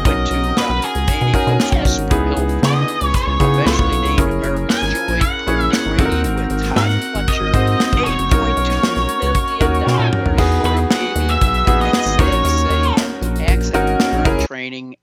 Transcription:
<<
  \new Staff \with { instrumentName = "Lead electric guitar" } { \time 4/4 \key b \major \tempo 4 = 116 dis''4 b'8 gis'2 r8 | r4 dis''4 cis''4 cis''4 | r4 gis''4 fis''4 fis''4 | r4 fis''4 dis''4. cis''8~ |
cis''2.~ cis''8 r8 | r8 b'8 fis''8. e''4 dis''8. cis''8~ | cis''4 r2. | }
  \new Staff \with { instrumentName = "Grand piano" } { \time 4/4 \key b \major <cis' dis' fis' ais'>2 r8 <cis' dis' fis' ais'>4. | <b dis' e' gis'>2 r8 <b dis' e' gis'>8 <b e' eis' a'>4 | <cis' e' gis' ais'>2 r8 <cis' e' gis' cis''>4 <bis dis' fis' a' ais'>8~ | <bis dis' fis' a' ais'>4. r4 <bis dis' fis' bis'>4. |
<cis' dis' fis' ais'>2 r8 <cis' dis' fis' ais'>4. | <b dis' fis' gis'>2 r8 <b dis' fis' gis'>4 <cis' dis' fis' ais'>8~ | <cis' dis' fis' ais'>4. r4 <cis' dis' fis' ais'>4 <cis' e' gis' ais'>8 | }
  \new Staff \with { instrumentName = "Analog synth bass" } { \clef bass \time 4/4 \key b \major b,,8 b,,8 r16 b,,16 r16 cis,16 r16 b,16 r16 b,16 r16 b,,16 b,,16 gis,,16 | cis,8 cis,8 cis8 r16 cis,16 r16 cis,16 cis8 cis,16 cis,16 b,,16 cis,16 | fis,,8 fis,,8 r16 gis,,16 r16 ais,,16 r8 ais,,8 r16 gis,,16 gis,,16 dis,16 | gis,,8 gis,,8 gis,8 r16 gis,,16 r16 gis,,16 gis,8 r16 gis,,16 e,,16 fis,,16 |
b,,8 b,,8 r16 b,,16 r16 cis,16 r8 dis,8 b,16 ais,16 r16 b,,16 | e,8 e,8 r8 dis,8 b,,8 ais,,8 r16 gis,,16 dis,16 ais,,16 | dis,8 dis,8 r8 ais,,8 ais,,8 gis,,8 r16 ais,,16 fis,,16 cis,16 | }
  \new DrumStaff \with { instrumentName = "Drums" } \drummode { \time 4/4 <hh bd>8 hh16 hh16 sn8 hh16 hh16 <hh bd>16 hh16 <hh bd>16 hh16 sn16 <hh bd>16 <hh bd>16 hh16 | <hh bd>8 hh16 hh16 sn8 hh16 hh16 <hh bd>8 <hh bd>16 hh16 sn16 bd16 hh16 hh16 | <hh bd>16 hh16 hh16 hh16 sn16 <hh sn>16 hh16 hh16 <hh bd>8 hh16 hh16 sn8 <hh bd>16 hh16 | hh16 hh16 hh16 <hh sn>16 sn16 <hh sn>16 hh16 hh16 <hh bd>8 <hh bd>16 hh16 sn16 <hh bd>16 hh16 hh16 |
<hh bd>8 hh16 <hh sn>16 sn16 <hh sn>16 hh16 hh16 <hh bd>16 hh16 <hh bd>16 hh16 sn8 toml16 tomfh16 | <cymc bd>16 hh16 hh16 hh16 sn8 hh16 hh16 <hh bd>16 hh16 <hh bd>16 hh16 sn16 hh16 <hh bd>16 hh16 | hh16 hh16 hh16 hh16 sn8 hh16 hh16 <hh bd>16 hh16 hh16 hh16 sn16 hh16 <hh bd>16 hh16 | }
>>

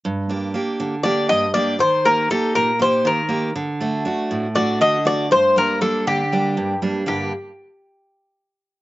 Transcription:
<<
  \new Staff \with { instrumentName = "Bouzouki" } { \time 7/8 \key g \minor \tempo 4 = 119 r2 d''8 ees''8 d''8 | c''8 bes'8 a'8 bes'8 c''8 bes'4 | r2 d''8 ees''8 d''8 | c''8 bes'8 a'8 g'4. r8 |
g'8 r2. | }
  \new Staff \with { instrumentName = "Steel-string acoustic guitar" } { \time 7/8 \key g \minor g,8 <bes d' g'>8 <bes d' g'>8 d8 <bes d' g'>8 g,8 <bes d' g'>8 | ees8 <bes ees' g'>8 <bes ees' g'>8 bes,8 <bes ees' g'>8 ees8 <bes ees' g'>8 | d8 <a d' fis'>8 <a d' fis'>8 a,8 <a d' fis'>8 d8 <a d' fis'>8 | g,8 <g bes d'>8 <g bes d'>8 d8 <g bes d'>8 g,8 <g bes d'>8 |
<g, d g bes d'>8 r2. | }
>>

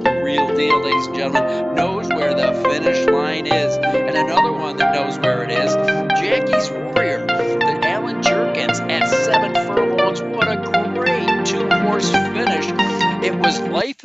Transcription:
<<
  \new Staff \with { instrumentName = "Synth pluck" } { \time 4/4 \key g \minor \tempo 4 = 139 a''8 r16 a''8 r16 c'''8 c'''8. r16 a''8. r16 | f''8 r16 f''8 r16 ees''8 c''8. r16 a'8. r16 | g''8 r16 g''8 r16 bes''8 bes''8. r16 g''8. r16 | ees''8 r16 ees''8 r16 g''8 g''8. r16 ees''8. r16 |
f''8 r16 f''8 r16 a''8 a''8. r16 f''8. r16 | f''8 r16 f''8 r16 a''8 f''8. r16 d''8. r16 | f''8 r16 f''8 r16 a''8 a''8. r16 f''8. r16 | g''8 r16 g''8 r16 bes''8 bes''8. r16 g''8. r16 | }
  \new Staff \with { instrumentName = "Felt piano" } { \time 4/4 \key g \minor c''4 a'4 r4 ees''4~ | ees''4 d''4. c''4. | d''4 c''4 r4 f''4~ | f''4 ees''4. c''4. |
c''4 bes'4 r4 d''4~ | d''4 c''4. bes'4. | r1 | r1 | }
  \new Staff \with { instrumentName = "Supersaw synth" } { \clef bass \time 4/4 \key g \minor << { <a, c f f'>1~ | <a, c f f'>1 | <ees g g'>1~ | <ees g g'>1 |
<c f bes f'>1~ | <c f bes f'>1 | <d g bes g'>1~ | <d g bes g'>1 | } \\ { c'1~ | c'1 | d1~ | d1~ |
d1~ | d1 | f'1~ | f'1 | } >> }
  \new Staff \with { instrumentName = "Synth arpeggio sound" } { \clef bass \time 4/4 \key g \minor r1 | r1 | r1 | r1 |
r1 | r1 | f16 g16 bes'16 f16 g16 bes'16 f16 g16 bes'16 f16 g16 bes'16 f16 g16 bes'16 f16 | g16 bes'16 f16 g16 bes'16 f16 g16 bes'16 f16 g16 bes'16 f16 g16 bes'16 f16 g16 | }
  \new Staff \with { instrumentName = "Analog synth bass" } { \clef bass \time 4/4 \key g \minor f,,1 | f,,1 | c,1 | c,1 |
bes,,1 | bes,,1 | g,,1 | g,,1 | }
>>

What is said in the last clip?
the real deal, ladies and gentlemen, knows where the finish line is. And another one that knows where it is Jackie's Warrior, the Allen Jerkens at seven furlongs. What a great two horse finish! It was Life